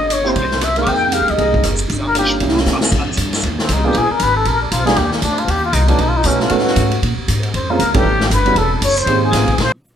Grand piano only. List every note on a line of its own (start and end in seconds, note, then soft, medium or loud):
0.24 0.34 A#3 medium
0.24 0.33 C4 medium
0.24 0.34 E4 medium
0.24 0.34 G4 medium
0.77 1.10 G#3 medium
0.77 1.11 A#3 medium
0.77 1.11 D#4 medium
0.77 1.11 A#4 medium
1.12 1.36 G#3 medium
1.12 1.37 A#3 soft
1.12 1.37 D#4 soft
1.12 1.37 G4 medium
1.38 1.76 G#3 medium
1.38 1.76 A#3 medium
1.38 1.76 D#4 medium
1.38 1.76 G#4 medium
2.15 2.39 A#3 soft
2.15 2.39 C#4 soft
2.15 2.40 F4 soft
2.15 2.40 G4 medium
2.40 2.78 A#3 medium
2.40 2.79 C#4 medium
2.40 2.79 E4 medium
2.40 2.79 G4 medium
3.84 3.93 A#3 medium
3.84 3.93 B3 medium
3.84 3.93 D4 medium
3.84 3.94 F4 medium
3.84 3.93 G#4 medium
4.85 4.95 G3 medium
4.85 4.95 A#3 medium
4.85 4.96 D4 medium
4.85 4.96 D#4 medium
4.85 4.96 F4 medium
5.87 5.98 A3 medium
5.87 5.98 B3 medium
5.87 5.98 C#4 medium
5.87 5.98 D#4 medium
5.87 5.98 F#4 medium
6.25 6.49 A3 medium
6.25 6.49 B3 medium
6.25 6.49 C#4 medium
6.25 6.50 D#4 medium
6.25 6.50 F#4 medium
6.51 6.89 A3 medium
6.51 6.88 B3 medium
6.51 6.88 C#4 medium
6.51 6.89 D#4 medium
6.51 6.89 A4 medium
7.70 7.78 G#3 medium
7.70 7.78 A#3 medium
7.70 7.79 C4 medium
7.70 7.78 C#4 medium
7.70 7.79 F4 medium
7.94 8.03 G3 medium
7.94 8.03 B3 medium
7.94 8.04 C#4 medium
7.94 8.04 E4 medium
7.94 8.04 A4 medium
8.45 8.55 G3 medium
8.45 8.55 B3 medium
8.45 8.55 C#4 medium
8.45 8.55 E4 medium
8.45 8.55 F#4 medium
9.07 9.31 G#3 medium
9.07 9.31 A#3 medium
9.07 9.31 C4 medium
9.07 9.32 D#4 medium
9.07 9.32 G4 medium
9.33 9.46 G#3 medium
9.33 9.46 A#3 soft
9.33 9.46 C4 medium
9.33 9.46 D#4 medium
9.33 9.47 F4 medium